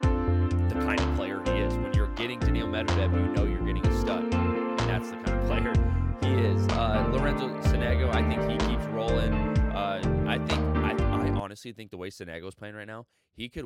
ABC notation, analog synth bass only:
X:1
M:4/4
L:1/16
Q:1/4=63
K:Fmix
V:1 name="Analog synth bass" clef=bass
F,, F,, F,, D,, D,, z B,,,2 z2 B,,, F,, F,,2 B,,, B,,, | G,,, z F,, z B,,, z G,,,2 F,,,2 G,,2 F,,,3 z | E,, E,, E,, A,,, A,,, z F,,,2 z2 F,,, E,, E,,2 G,,, G,,, |]